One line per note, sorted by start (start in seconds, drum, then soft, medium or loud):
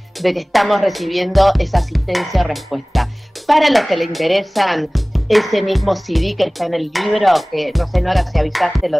0.15 closed hi-hat medium
0.55 finger snap loud
0.55 closed hi-hat medium
0.95 closed hi-hat medium
1.35 kick medium
1.35 closed hi-hat medium
1.55 kick medium
1.75 kick medium
1.75 closed hi-hat medium
1.95 kick medium
2.15 finger snap loud
2.15 closed hi-hat medium
2.35 kick medium
2.55 closed hi-hat medium
2.95 kick loud
2.95 closed hi-hat medium
3.35 closed hi-hat medium
3.75 finger snap loud
3.75 closed hi-hat medium
4.15 closed hi-hat medium
4.55 closed hi-hat medium
4.95 kick medium
4.95 closed hi-hat medium
5.15 kick medium
5.35 finger snap loud
5.35 closed hi-hat medium
5.75 kick medium
5.75 closed hi-hat medium
6.15 kick loud
6.15 closed hi-hat medium
6.55 closed hi-hat medium
6.95 finger snap loud
6.95 closed hi-hat medium
7.35 closed hi-hat medium
7.75 kick medium
7.75 closed hi-hat medium
7.95 kick medium
8.15 kick medium
8.15 closed hi-hat medium
8.35 kick medium
8.55 finger snap loud
8.55 closed hi-hat medium
8.75 kick medium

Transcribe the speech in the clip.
de que estamos recibiendo esa asistencia o respuesta. Para los que le interesan ese mismo CD que está en el libro, que no sé, Nora, si avisaste lo